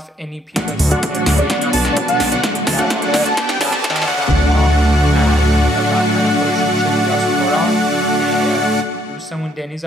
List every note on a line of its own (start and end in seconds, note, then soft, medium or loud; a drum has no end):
0.56 1.49 A2 medium
0.56 4.04 D3 medium
0.56 3.34 F#3 medium
0.56 0.68 A3 medium
0.56 2.42 D4 medium
0.56 0.68 D4 medium
0.56 3.34 F#4 medium
0.56 0.68 F#4 medium
0.56 0.68 D5 medium
0.56 0.68 F#5 medium
0.56 kick loud
0.56 snare soft
0.56 closed hi-hat loud
0.56 riser medium
0.68 closed hi-hat soft
0.79 0.95 D2 loud
0.79 open hi-hat loud
0.91 1.47 A3 medium
0.91 1.47 D4 medium
0.91 1.47 F#4 medium
0.91 1.47 D5 medium
0.91 1.47 F#5 medium
0.91 closed hi-hat soft
1.03 kick loud
1.03 closed hi-hat loud
1.15 closed hi-hat soft
1.26 1.41 D2 medium
1.26 snare medium
1.26 open hi-hat loud
1.38 1.55 D5 medium
1.38 closed hi-hat soft
1.50 2.43 B2 medium
1.50 1.70 B3 loud
1.50 1.70 D4 medium
1.50 1.70 F#4 medium
1.50 1.70 D5 medium
1.50 1.70 F#5 loud
1.50 kick loud
1.50 snare medium
1.50 closed hi-hat medium
1.61 closed hi-hat soft
1.73 1.88 B1 medium
1.73 2.29 B3 medium
1.73 2.29 D4 medium
1.73 2.29 F#4 medium
1.73 2.29 D5 medium
1.73 2.29 A5 medium
1.73 2.29 A5 loud
1.73 open hi-hat loud
1.85 snare medium
1.85 closed hi-hat soft
1.97 kick loud
1.97 closed hi-hat loud
2.08 2.20 F#5 medium
2.08 closed hi-hat soft
2.20 2.35 B1 medium
2.20 snare medium
2.20 open hi-hat loud
2.32 2.41 B3 medium
2.32 2.41 D4 medium
2.32 2.41 F#4 medium
2.32 2.41 D5 medium
2.32 2.41 F#5 loud
2.32 closed hi-hat soft
2.43 3.36 A2 medium
2.43 2.56 A3 medium
2.43 4.06 D4 medium
2.43 2.56 D4 medium
2.43 2.56 F#4 medium
2.43 2.56 F#5 medium
2.43 kick loud
2.43 snare medium
2.43 closed hi-hat medium
2.55 closed hi-hat soft
2.67 2.82 D2 loud
2.67 2.78 A5 medium
2.67 snare medium
2.67 open hi-hat loud
2.79 3.34 A3 medium
2.79 3.34 D4 medium
2.79 3.34 F#4 medium
2.79 3.34 D5 medium
2.79 3.34 F#5 medium
2.79 closed hi-hat soft
2.90 kick loud
2.90 snare medium
2.90 closed hi-hat loud
3.02 closed hi-hat soft
3.14 3.29 D2 medium
3.14 snare medium
3.14 open hi-hat loud
3.26 3.42 A5 loud
3.26 closed hi-hat soft
3.37 4.07 B2 medium
3.37 4.07 G3 medium
3.37 3.58 B3 loud
3.37 3.58 D4 loud
3.37 3.58 G4 medium
3.37 4.07 G4 medium
3.37 3.58 D5 medium
3.37 3.58 G5 loud
3.37 kick loud
3.37 snare loud
3.37 closed hi-hat medium
3.49 snare medium
3.49 closed hi-hat soft
3.61 3.76 G1 medium
3.61 4.08 B3 medium
3.61 4.06 D4 medium
3.61 4.08 G4 medium
3.61 4.06 D5 medium
3.61 4.08 A5 loud
3.61 4.07 A5 medium
3.61 snare loud
3.61 open hi-hat loud
3.72 snare medium
3.72 closed hi-hat soft
3.84 kick loud
3.84 snare loud
3.84 closed hi-hat loud
3.90 snare medium
3.96 snare medium
3.96 closed hi-hat soft
4.02 snare loud
4.08 5.68 D2 loud
4.08 8.80 A2 medium
4.08 8.80 D3 medium
4.08 8.80 F#3 medium
4.08 8.80 A3 medium
4.08 8.80 D4 medium
4.08 8.80 F#4 medium
4.08 8.80 D5 medium
4.08 8.80 F#5 loud
4.08 kick loud